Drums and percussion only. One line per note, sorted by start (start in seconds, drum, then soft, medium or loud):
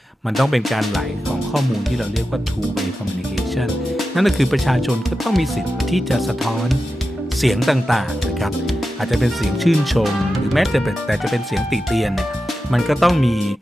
0.35 snare medium
0.65 snare medium
0.81 snare loud
0.94 kick loud
0.94 closed hi-hat medium
1.25 closed hi-hat medium
1.41 closed hi-hat soft
1.56 snare loud
1.56 closed hi-hat medium
1.73 snare soft
1.86 kick medium
1.86 open hi-hat medium
2.03 closed hi-hat medium
2.16 kick medium
2.16 closed hi-hat medium
2.46 kick medium
2.46 closed hi-hat medium
2.62 closed hi-hat medium
2.77 snare loud
2.77 closed hi-hat medium
2.94 closed hi-hat soft
3.07 closed hi-hat medium
3.24 closed hi-hat medium
3.38 kick loud
3.38 closed hi-hat medium
3.69 closed hi-hat medium
3.85 closed hi-hat soft
3.99 snare loud
3.99 closed hi-hat medium
4.16 closed hi-hat soft
4.29 kick loud
4.29 open hi-hat medium
4.46 closed hi-hat soft
4.59 kick medium
4.59 closed hi-hat medium
4.89 closed hi-hat medium
5.05 kick medium
5.05 closed hi-hat medium
5.20 snare loud
5.20 closed hi-hat medium
5.36 kick medium
5.50 closed hi-hat medium
5.66 closed hi-hat medium
5.80 kick loud
5.80 closed hi-hat medium
6.11 closed hi-hat medium
6.27 closed hi-hat soft
6.41 snare loud
6.41 closed hi-hat loud
6.58 snare soft
6.58 closed hi-hat soft
6.71 kick loud
6.71 open hi-hat medium
6.88 closed hi-hat soft
7.01 kick medium
7.01 closed hi-hat medium
7.31 kick loud
7.31 closed hi-hat medium
7.48 closed hi-hat medium
7.62 snare loud
7.62 closed hi-hat medium
7.92 closed hi-hat medium
8.08 closed hi-hat soft
8.22 kick loud
8.22 closed hi-hat medium
8.39 closed hi-hat soft
8.52 closed hi-hat medium
8.68 kick medium
8.68 closed hi-hat soft
8.83 snare loud
8.83 closed hi-hat medium
9.00 snare soft
9.13 kick medium
9.13 open hi-hat medium
9.29 closed hi-hat soft
9.43 kick medium
9.43 closed hi-hat medium
9.74 snare soft
9.74 closed hi-hat medium
9.90 kick medium
9.90 closed hi-hat medium
10.05 snare medium
10.21 high tom medium
10.35 mid tom medium
10.51 floor tom medium
10.65 kick medium
10.65 closed hi-hat medium
10.96 closed hi-hat medium
11.12 closed hi-hat soft
11.27 snare medium
11.27 closed hi-hat medium
11.43 closed hi-hat soft
11.57 kick medium
11.57 closed hi-hat medium
11.73 closed hi-hat soft
11.87 kick medium
11.87 closed hi-hat medium
12.18 kick medium
12.18 snare soft
12.18 closed hi-hat medium
12.34 closed hi-hat soft
12.49 snare medium
12.49 closed hi-hat medium
12.65 closed hi-hat soft
12.79 closed hi-hat medium
12.96 closed hi-hat soft
13.09 kick medium
13.09 closed hi-hat medium
13.41 closed hi-hat medium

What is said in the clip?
มันต้องเป็นการไหลของข้อมูลที่เราเรียกว่า two way communication นั่นก็คือประชาชนก็ต้องมีสิทธิ์ที่จะสะท้อนเสียงต่างๆนะครับอาจจะเป็นเสียงชื่นชม หรือแม้แต่แต่จะเป็นเสียงติเตียนเนี่ยมันก็ต้องมี